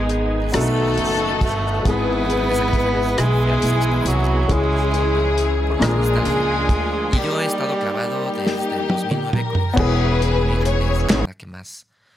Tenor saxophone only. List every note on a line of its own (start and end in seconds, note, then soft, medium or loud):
0.00 0.10 G#3 medium
0.54 1.38 A3 medium
1.44 1.84 A3 medium
1.88 3.20 B3 medium
3.19 4.08 G#3 medium
4.07 4.53 F#3 medium
4.52 5.55 G#3 medium
5.84 7.19 G#3 medium
7.18 8.92 G3 medium